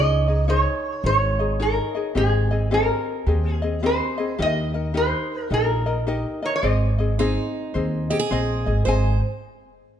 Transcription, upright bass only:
Already playing: C#2
1.04 G#1
2.15 G#1
3.27 D#2
4.39 D#2
5.51 A#1
6.63 G#1
7.75 D#2
8.31 A#1
8.67 G#1
8.87 G#1

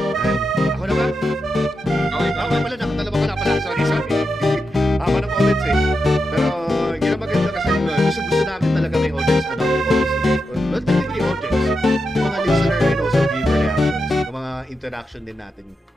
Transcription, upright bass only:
Already playing: D#2
0.22 A#1
0.55 C2
0.88 D2
1.84 G1
2.81 G1
3.77 G1
4.09 A1
4.41 A#1
4.74 C2
5.06 A#1
5.38 C2
5.70 D2
6.67 G1
7.64 D#2
8.61 D#2
9.58 D2
10.54 G1
11.50 D2
12.46 A1
13.43 D2

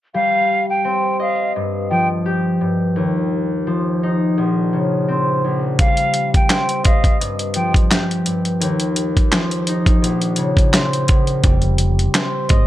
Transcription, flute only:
0.14 F5
0.70 G5
1.21 F5
1.90 G5
5.80 F5
6.35 G5
6.85 F5
7.56 G5

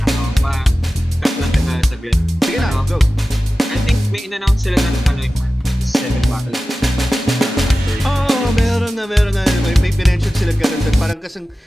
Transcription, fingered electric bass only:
0.07 A#1
0.37 D#1
0.66 E1
0.95 E1
1.40 E1
1.54 E2
2.13 E2
2.58 E1
2.71 F#1
2.88 G1
3.01 G#1
3.30 G#1
3.75 G#1
3.89 G#2
4.47 G#1
4.77 A#1
5.06 B1
5.35 B1
5.64 B1
6.10 B1
6.24 B2
6.82 B1
7.27 B2
7.57 F1
7.70 F#1
8.00 F#1
8.45 F#1
8.58 F#2
9.17 G#1
9.46 A#1
9.76 G1
10.05 G#1
10.35 G#1
10.80 G#1
10.93 G#2

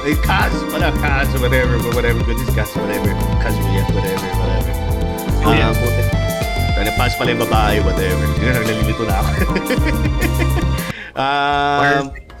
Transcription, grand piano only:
Already playing: F3 C4 D4 E4 A4
0.50 G3 C4 D4 D#4 A#4
0.77 G3 C4 D4
0.82 D#4 A#4
2.75 G3 B3 C4 E4 A4
3.01 G3 B3 C4
3.07 E4 A4
4.43 G3 B3 C4 E4 B4
4.88 G3 B3 C4 E4 A4
5.25 G3 A#3 D4
5.31 F4 A4
7.23 F3 C4 D4 E4 A4
7.49 F3 C4 D4
7.55 E4 A4
9.48 G3 C4 D4 D#4 A#4
9.74 G3 C4 D4
9.79 D#4 A#4

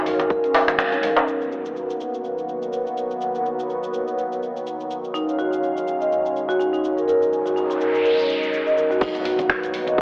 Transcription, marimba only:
0.06 A#4
0.20 A#4
0.31 A#4
0.44 C#4
0.93 D#4
1.03 A#4
1.17 C#4
5.14 D#4
5.39 F#4
6.01 D#5
6.49 F#4
6.59 D#4
6.73 D#4
6.97 A#4
7.08 A#4
7.46 F#4
7.56 D#4
7.70 D#4
7.80 A#4
7.94 A#4
8.05 A#4
8.18 C#4
8.67 D#5
8.77 A#4
8.91 F#4
9.01 D#4
9.25 F#4
9.87 D#5

